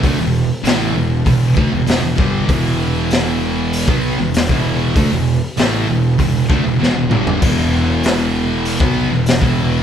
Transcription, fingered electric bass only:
\new Staff \with { instrumentName = "Fingered electric bass" } { \clef bass \time 4/4 \key e \minor \tempo 4 = 98 d,16 e,,8 r16 a,,8 e,,8 e,,8 d,16 e,,16 e,,16 e,,16 g,,8 | e,,2~ e,,16 b,,8 e,,8 e,,8. | d,16 e,,8 r16 a,,8 e,,8 e,,8 d,16 e,,16 e,,16 e,,16 g,,8 | e,,2~ e,,16 b,,8 e,,8 e,,8. | }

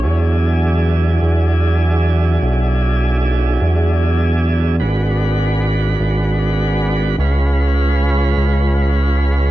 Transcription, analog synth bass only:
\new Staff \with { instrumentName = "Analog synth bass" } { \clef bass \time 12/8 \key e \mixolydian \tempo 4. = 50 e,4. e,4. b,,4. e,4. | gis,,4. gis,,4. cis,4. cis,4. | }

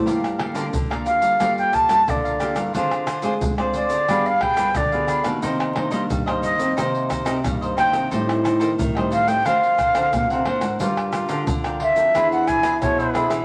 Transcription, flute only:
\new Staff \with { instrumentName = "Flute" } { \time 4/4 \key g \minor \tempo 4 = 89 r4. f''8. g''16 a''8 d''8. r16 | r4. d''8. f''16 g''8 d''8. r16 | r4. ees''8 r4. g''8 | r4. f''16 g''16 eis''4. r8 |
r4. e''8. fis''16 gis''8 cis''8. r16 | }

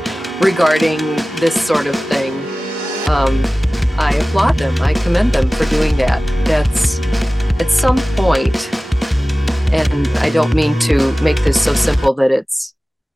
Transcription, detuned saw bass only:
\new Staff \with { instrumentName = "Detuned saw bass" } { \clef bass \time 4/4 \key gis \minor \tempo 4 = 159 r1 | r1 | gis,,2. dis,4~ | dis,8. gis,,4~ gis,,16 dis,,2~ |
dis,,8. gis,,4~ gis,,16 dis,8 gis,,4.~ | gis,,8. gis,,4~ gis,,16 r2 | cis,2. ais,4~ | ais,8. cis,4~ cis,16 gis,,2 | }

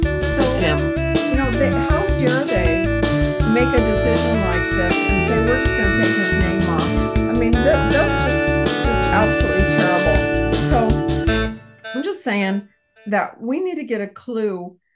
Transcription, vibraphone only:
\new Staff \with { instrumentName = "Vibraphone" } { \time 5/4 \key a \major \tempo 4 = 160 fis'8 e'4 fis'8 e'4 d'8 fis'8 e'8 e'8 | fis'8 e'4 fis'8 e'4 d'8 r8 e'8 e'8 | fis'8 e'4 fis'8 e'4 d'8 fis'8 e'8 e'8 | fis'8 e'4 r8 e'4 d'8 fis'8 e'8 e'8 |
fis'8 e'4 fis'8 e'4 d'8 fis'8 e'8 e'8 | fis'8 e'4 r8 e'4 d'8 fis'8 e'8 e'8 | a8 r1 r8 | }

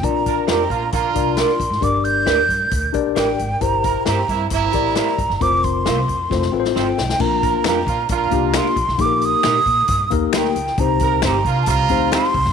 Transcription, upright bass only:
\new Staff \with { instrumentName = "Upright bass" } { \clef bass \time 4/4 \key bes \major \tempo 4 = 134 bes,,4 f,8 bes,8 bes,,8 c,8. r16 bes,,16 aes,,16 | g,,4 d,8 g,8 d,8 bes,,8 a,,8 aes,,8 | g,,4 g,8 g,8 g,,8 a,,8. r16 g,,16 ges,,16 | f,,4 c,8 f,8 f,,8 a,,8 g,,8 ces,8 |
bes,,4 f,8 bes,8 bes,,8 c,8. r16 bes,,16 ces,16 | bes,,4 bes,8 bes,8 g,8 ees,8 d,8 des,8 | c,4 g,,8 c8 c,8 d,8. r16 c,16 ges,,16 | }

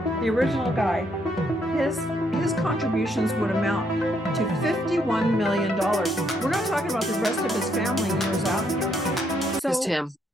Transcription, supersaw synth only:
\new Staff \with { instrumentName = "Supersaw synth" } { \time 4/4 \key e \minor \tempo 4 = 125 e'8 r16 e'8 r16 g'16 r8. fis'8 r16 e'8 r16 | e'8 r16 e'8 r16 g'16 r8. fis'8 r16 e'8 r16 | e'8 r16 e'8 r16 g'16 r8. b'8 r16 b'8 r16 | <d' fis'>8 r16 <d' fis'>8 r16 <fis' a'>16 r8. <e' g'>8 r16 <d' fis'>8 r16 |
<g e'>8 r16 <g e'>8 r16 <e' g'>16 r8. <d' fis'>8 r16 <g e'>8 r16 | }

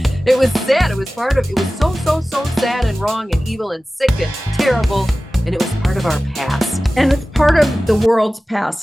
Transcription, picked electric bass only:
\new Staff \with { instrumentName = "Picked electric bass" } { \clef bass \time 4/4 \key gis \minor \tempo 4 = 119 fis,,8 r16 fis,,16 r8 ais,,8 r8 fis,,8 fis,16 r16 e,,16 dis,,16 | e,,8 r16 e,,16 r8 gis,,8 r8 e,,8 r4 | gis,,8 r16 gis,,16 r16 cis,16 r16 b,,16 r8 ais,,8 r16 gis,,16 cis,16 bis,,16 | cis,8 r16 cis,16 r16 fis,16 r16 e,16 r8 dis,8 cis,16 fis,16 e,,16 eis,,16 | }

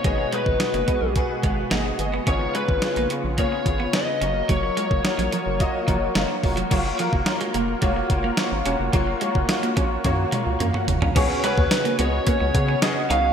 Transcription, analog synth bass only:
\new Staff \with { instrumentName = "Analog synth bass" } { \clef bass \time 4/4 \key ges \major \tempo 4 = 108 aes,,8 r16 aes,,16 r16 ges,,16 r16 ces,8 r16 aes,,8 aes,,8 g,,8 | aes,,8 r16 aes,,16 r16 bes,,16 r16 bes,,8 r16 aes,,8 r8 ges,,8 | ges,,8 r16 ges,,16 r16 bes,,16 r16 ges,,8 r16 ges,,8 ges,,16 r16 f,,8 | ges,,8 r16 ges,,16 r8 f,,8 f,,8 ges,,8 r16 aes,,16 fes,,16 f,,16 |
ges,,8 r16 ges,,16 r8 bes,,8 ges,8 r16 des,16 ges,16 r16 ges,,16 c,16 | des,16 r8 ees,16 r8 des,8 r16 des,16 des8 r8 c,8 | }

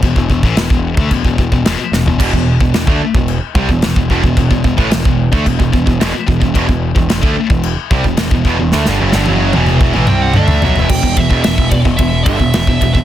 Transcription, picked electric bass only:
\new Staff \with { instrumentName = "Picked electric bass" } { \clef bass \time 4/4 \key e \minor \tempo 4 = 110 e,,16 e,,16 e,,16 a,,16 e,,16 e,,8 d,16 e,,16 e,,16 e,,16 e,,16 e,,16 r16 e,,16 e,,16 | e,,16 e,,8 e,,16 e,,16 d,16 r16 e,,8 r16 c,16 e,,16 e,,16 e,,16 e,,16 e,,16 | e,,16 r16 e,,16 a,,16 e,,16 e,,8 d,16 e,,16 e,,16 e,,16 e,,16 e,,16 r16 e,,16 e,,16 | e,,16 e,,8 e,,16 e,,16 d,16 r16 e,,8 r16 c,16 e,,16 e,,16 e,,16 e,,16 e,,16 |
d,16 g,,16 fis,,16 g,,16 fis,,8 e,,8. a,,16 c,8 d,8 b,,16 e,,16 | e,,16 e,,16 e,,16 e,,16 e,,16 e,,16 e,,16 e,,16 e,,8 g,,16 e,,16 e,,16 e,,16 e,,16 e,,16 | }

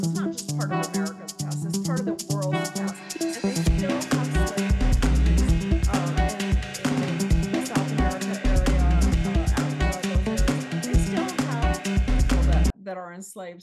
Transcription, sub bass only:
\new Staff \with { instrumentName = "Sub bass" } { \clef bass \time 4/4 \key e \minor \tempo 4 = 132 r1 | r1 | e,,16 r4 r16 b,,16 r8. e,,8 b,,8. r16 | e,,16 r4 r16 b,,16 r2 r16 |
e,,16 r4 r16 b,,16 r8. e,,8 b,,8. r16 | e,,16 r4 r16 b,,16 r4 g,,16 r4 | e,,16 r4 r16 b,,16 r8. e,,8 b,,8. r16 | }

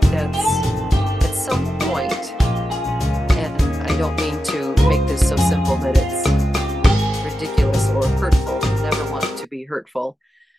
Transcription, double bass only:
\new Staff \with { instrumentName = "Double bass" } { \clef bass \time 4/4 \key aes \major \tempo 4 = 101 f,,8 r16 f,,16 a,,8 g,,8. r16 f,,4 r8 | bes,,8 r16 bes,,16 des,8 bes,,8 ees,8 ees,4 r8 | des,8 r16 des,16 f,8 ees,8. r16 des,4 aes,,8~ | aes,,8 r16 aes,,16 aes,,8 c,8. r16 aes,,4 r8 | }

